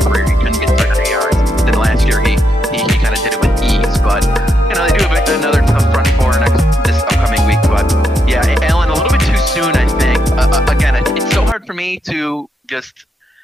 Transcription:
0.00 0.29 C2 loud
0.00 1.28 G3 medium
0.00 1.28 C4 medium
0.00 1.28 D4 medium
0.00 1.29 E4 medium
0.00 1.30 G4 medium
0.00 0.55 A4 medium
0.00 3.39 D5 medium
0.00 1.30 E5 medium
0.00 1.30 C6 medium
0.00 shaker loud
0.15 cross-stick loud
0.15 shaker medium
0.27 0.66 D2 loud
0.27 kick loud
0.27 shaker medium
0.54 shaker medium
0.67 0.79 C2 medium
0.67 0.80 C5 medium
0.67 0.79 E5 medium
0.67 shaker medium
0.80 0.93 D5 medium
0.80 kick loud
0.80 clap loud
0.80 shaker medium
0.94 1.19 A4 medium
0.94 1.19 C5 medium
0.94 shaker medium
1.05 open hi-hat medium
1.05 shaker medium
1.21 1.33 A4 medium
1.21 shaker medium
1.31 1.58 A1 loud
1.31 3.38 G3 medium
1.31 3.39 B3 medium
1.31 1.39 C#4 medium
1.31 3.39 E4 medium
1.31 3.41 A4 medium
1.31 3.40 A4 medium
1.31 5.23 G5 medium
1.31 3.41 B5 medium
1.31 kick loud
1.31 shaker medium
1.39 3.42 D4 medium
1.46 shaker medium
1.58 1.98 A1 loud
1.58 shaker medium
1.73 cross-stick medium
1.73 shaker medium
1.84 kick loud
1.84 shaker medium
1.99 2.25 G1 medium
1.99 shaker medium
2.11 shaker loud
2.25 2.37 A1 medium
2.25 cross-stick loud
2.25 shaker medium
2.38 kick loud
2.38 shaker medium
2.64 cross-stick medium
2.64 shaker medium
2.78 shaker medium
2.90 kick loud
2.90 clap loud
2.90 shaker medium
3.05 shaker medium
3.16 open hi-hat medium
3.16 shaker medium
3.31 shaker medium
3.41 3.68 F1 loud
3.41 5.23 G3 medium
3.41 5.23 C4 medium
3.41 5.23 D#4 medium
3.41 5.24 F4 medium
3.41 5.25 A#4 medium
3.41 5.24 A#4 medium
3.41 7.60 F5 medium
3.41 7.60 D#6 medium
3.41 kick loud
3.41 shaker medium
3.57 shaker medium
3.69 4.20 F1 loud
3.69 shaker medium
3.84 cross-stick medium
3.84 shaker medium
3.95 kick loud
3.95 shaker medium
4.10 shaker medium
4.22 4.50 F1 loud
4.22 shaker loud
4.36 cross-stick loud
4.36 shaker medium
4.48 4.87 G1 loud
4.48 kick loud
4.48 shaker medium
4.75 shaker medium
4.88 5.00 F1 medium
4.88 5.01 C5 medium
4.88 5.00 D#5 medium
4.88 shaker medium
5.01 5.15 D#5 medium
5.01 5.15 G5 medium
5.01 kick loud
5.01 clap loud
5.01 shaker medium
5.16 5.41 D5 medium
5.16 5.40 F5 medium
5.16 shaker medium
5.26 5.33 G3 medium
5.26 7.33 C#4 medium
5.26 7.34 D#4 medium
5.26 7.34 F4 medium
5.26 7.34 A#4 medium
5.26 7.61 C#5 medium
5.26 7.62 G#5 medium
5.26 open hi-hat medium
5.26 shaker medium
5.32 7.36 G#3 medium
5.42 shaker medium
5.53 5.79 D#2 loud
5.53 kick loud
5.53 shaker medium
5.67 mid tom loud
5.67 shaker medium
5.79 6.19 D#2 loud
5.79 shaker medium
5.94 cross-stick medium
5.94 shaker medium
6.06 kick loud
6.06 clap medium
6.06 shaker medium
6.20 6.46 D2 loud
6.20 shaker medium
6.33 shaker loud
6.46 6.58 D#2 medium
6.46 cross-stick loud
6.46 shaker medium
6.59 6.73 D#3 loud
6.59 kick loud
6.59 shaker medium
6.72 shaker medium
6.85 6.99 D#2 loud
6.85 cross-stick loud
6.85 shaker medium
6.99 shaker medium
7.11 7.25 F2 loud
7.11 7.36 F5 medium
7.11 kick loud
7.11 clap medium
7.11 shaker medium
7.26 shaker medium
7.37 7.52 C#2 medium
7.37 7.62 G#5 medium
7.37 open hi-hat medium
7.37 shaker loud
7.52 mid tom medium
7.52 shaker medium
7.63 7.89 D2 loud
7.63 9.70 G3 medium
7.63 9.70 C4 medium
7.63 9.71 D4 medium
7.63 9.71 E4 medium
7.63 9.71 A4 medium
7.63 9.72 C5 medium
7.63 9.72 E5 medium
7.63 11.52 G5 medium
7.63 11.52 D6 medium
7.63 kick loud
7.63 shaker medium
7.78 shaker medium
7.90 8.41 D2 loud
7.90 shaker medium
8.05 cross-stick loud
8.05 shaker medium
8.16 kick medium
8.16 shaker medium
8.31 shaker medium
8.43 8.71 C2 loud
8.43 shaker loud
8.57 cross-stick loud
8.57 shaker medium
8.69 9.08 D2 loud
8.69 kick loud
8.69 shaker medium
8.95 shaker medium
9.09 9.21 C2 medium
9.09 shaker medium
9.22 kick loud
9.22 clap loud
9.22 shaker medium
9.36 shaker medium
9.47 open hi-hat medium
9.47 shaker medium
9.63 shaker medium
9.73 10.00 A1 loud
9.73 11.03 G3 medium
9.73 11.03 B3 medium
9.73 11.04 D4 medium
9.73 11.04 E4 medium
9.73 11.04 A4 medium
9.73 11.52 B4 medium
9.73 11.52 A5 medium
9.73 kick loud
9.73 shaker medium
9.88 shaker medium
10.00 10.40 A1 loud
10.00 shaker loud
10.15 cross-stick loud
10.15 shaker medium
10.26 kick medium
10.26 shaker medium
10.41 10.67 G1 medium
10.41 shaker medium
10.54 shaker loud
10.67 10.79 A1 medium
10.67 cross-stick loud
10.67 shaker medium
10.80 kick loud
10.80 shaker medium
11.05 11.52 G3 medium
11.05 11.52 B3 medium
11.05 11.52 D4 medium
11.05 11.52 E4 medium
11.05 11.52 G4 medium
11.05 cross-stick loud
11.05 shaker loud
11.20 shaker medium
11.32 11.52 G5 medium
11.32 kick loud
11.32 clap loud
11.32 shaker medium
11.47 shaker medium

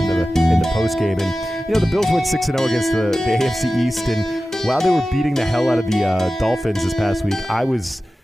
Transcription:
0.00 0.20 E4 medium
0.35 0.58 E2 medium
0.35 0.56 F#4 medium
0.64 1.04 E4 medium
1.19 1.59 E4 medium
1.74 1.86 A1 medium
1.74 1.95 G4 medium
2.02 2.43 F#4 medium
2.58 2.98 E4 medium
3.13 3.33 F#4 medium
3.41 3.81 E4 medium
3.97 4.37 E4 medium
4.52 4.73 G4 medium
4.80 5.20 F#4 medium
5.36 5.76 E4 medium
5.92 6.12 F#4 medium
6.19 6.60 E4 medium
6.75 7.16 E4 medium
7.31 7.51 G4 medium

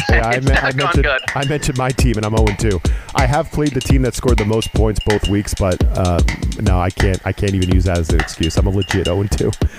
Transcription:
0.09 kick loud
0.24 closed hi-hat soft
0.33 open hi-hat medium
0.47 kick loud
0.47 closed hi-hat medium
0.56 finger snap loud
0.71 closed hi-hat soft
0.80 open hi-hat medium
0.80 claves medium
0.94 kick loud
0.94 open hi-hat soft
1.19 claves soft
1.28 finger snap loud
1.28 open hi-hat medium
1.43 closed hi-hat medium
1.43 claves medium
1.76 open hi-hat medium
1.90 closed hi-hat medium
1.99 kick loud
2.14 closed hi-hat soft
2.23 open hi-hat medium
2.37 kick loud
2.37 closed hi-hat medium
2.47 finger snap loud
2.61 kick medium
2.61 closed hi-hat soft
2.71 open hi-hat medium
2.85 kick loud
2.85 closed hi-hat medium
3.09 open hi-hat soft
3.18 finger snap loud
3.18 kick loud
3.18 open hi-hat medium
3.33 closed hi-hat medium
3.66 open hi-hat medium
3.81 closed hi-hat medium
3.81 claves soft
3.90 kick loud
4.05 closed hi-hat soft
4.14 open hi-hat medium
4.28 kick loud
4.28 closed hi-hat medium
4.38 finger snap loud
4.53 closed hi-hat soft
4.62 open hi-hat medium
4.62 claves medium
4.76 kick loud
4.76 open hi-hat soft
5.01 claves soft
5.10 finger snap loud
5.10 open hi-hat medium
5.25 closed hi-hat medium
5.25 claves medium
5.57 open hi-hat medium
5.72 closed hi-hat medium
5.81 kick loud
5.95 closed hi-hat soft
6.05 open hi-hat medium
6.19 kick loud
6.19 closed hi-hat medium
6.28 finger snap loud
6.43 kick medium
6.43 closed hi-hat soft
6.52 open hi-hat medium
6.66 kick loud
6.66 closed hi-hat medium
6.90 open hi-hat soft
7.00 finger snap loud
7.00 kick loud
7.00 open hi-hat medium
7.14 closed hi-hat medium
7.48 open hi-hat medium
7.62 closed hi-hat medium
7.62 claves soft
7.71 kick loud
7.86 closed hi-hat soft
7.95 open hi-hat medium
8.09 kick loud
8.09 closed hi-hat medium
8.19 finger snap loud
8.34 closed hi-hat soft
8.43 open hi-hat medium
8.43 claves medium
8.57 kick loud
8.57 open hi-hat soft
8.82 claves soft
8.91 finger snap loud
8.91 open hi-hat medium
9.05 closed hi-hat medium
9.05 claves medium
9.38 open hi-hat medium
9.53 closed hi-hat medium
9.62 kick loud

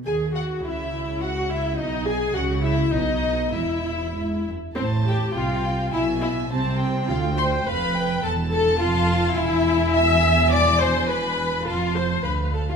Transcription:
0.05 0.61 D#2 medium
0.05 0.61 D#3 soft
0.05 0.33 G#4 medium
0.05 0.14 G#5 medium
0.35 0.64 F#4 medium
0.35 0.44 F#5 medium
0.35 0.45 F#5 medium
0.63 1.77 C#2 medium
0.63 1.77 C#3 medium
0.63 1.22 E4 medium
0.63 1.21 E5 medium
1.21 1.50 F#4 medium
1.21 1.30 F#5 medium
1.21 1.50 F#5 medium
1.49 1.78 E4 medium
1.49 1.78 E5 medium
1.49 1.79 E5 medium
1.78 2.36 B1 medium
1.78 2.36 B2 medium
1.78 2.06 D#4 medium
1.78 2.07 D#5 medium
2.06 2.35 G#4 medium
2.06 2.36 G#5 medium
2.35 2.90 C#2 medium
2.35 2.90 C#3 medium
2.35 2.65 F#4 medium
2.35 2.65 F#5 medium
2.35 2.44 F#5 medium
2.64 2.94 E4 medium
2.64 2.72 E5 medium
2.64 2.94 E5 medium
2.93 3.53 B1 medium
2.93 3.53 B2 medium
2.93 3.54 D#4 medium
2.93 3.53 D#5 medium
3.53 4.56 E1 medium
3.53 4.09 E2 medium
3.53 4.44 E4 medium
3.53 4.47 E5 medium
4.16 4.45 G#2 medium
4.47 4.55 F#2 medium
4.75 5.32 A1 medium
4.75 5.32 A2 medium
4.75 4.83 C4 medium
4.75 5.05 C5 medium
4.75 5.32 A5 medium
5.05 5.35 G4 medium
5.05 5.15 G5 medium
5.35 5.93 C2 medium
5.35 5.93 C3 medium
5.35 5.93 F4 medium
5.35 5.93 F5 medium
5.35 5.94 G5 medium
5.92 6.50 B1 medium
5.92 6.51 B2 medium
5.92 6.00 E4 medium
5.92 6.21 E5 medium
5.92 6.51 G#5 medium
6.22 6.30 E4 medium
6.22 6.51 E5 medium
6.51 7.08 C2 medium
6.51 7.08 C3 medium
6.51 7.07 C4 medium
6.51 7.08 C5 medium
6.51 6.80 A5 medium
6.79 7.64 G5 medium
7.08 7.66 D2 medium
7.08 7.67 D2 medium
7.08 7.37 F4 medium
7.08 7.17 F5 medium
7.37 7.66 C5 medium
7.37 7.45 C6 medium
7.66 8.23 F1 medium
7.66 8.23 F2 medium
7.66 8.24 B4 medium
7.66 7.95 F5 medium
7.66 8.23 B5 medium
7.97 8.25 G5 medium
8.23 8.81 E1 medium
8.23 8.81 E2 medium
8.23 8.31 A4 loud
8.23 8.32 A5 medium
8.23 8.82 A5 medium
8.52 8.81 A4 loud
8.52 8.81 A5 medium
8.80 9.39 F1 medium
8.80 9.39 F2 medium
8.80 9.37 F4 medium
8.80 9.39 F5 loud
8.80 9.38 A5 medium
9.37 11.63 E1 medium
9.37 11.64 E2 medium
9.37 9.95 E4 loud
9.37 9.96 E5 loud
9.37 11.64 G#5 medium
9.95 10.53 E5 loud
9.95 10.52 E6 medium
10.52 10.81 D5 loud
10.52 10.81 D6 medium
10.81 11.10 C5 medium
10.81 11.10 C6 medium
11.09 11.67 B4 medium
11.09 11.66 B5 medium
11.66 12.25 F1 medium
11.66 12.25 F2 medium
11.66 11.95 F4 medium
11.66 11.95 F5 medium
11.66 12.21 A5 medium
11.95 12.25 C5 medium
11.95 12.25 C6 medium
12.24 12.76 D2 medium
12.24 12.76 D2 soft
12.24 12.54 B4 medium
12.24 12.76 F5 soft
12.24 12.32 B5 medium
12.54 12.60 A4 medium
12.54 12.69 A5 soft
12.69 12.75 F4 soft
12.69 12.76 F5 soft

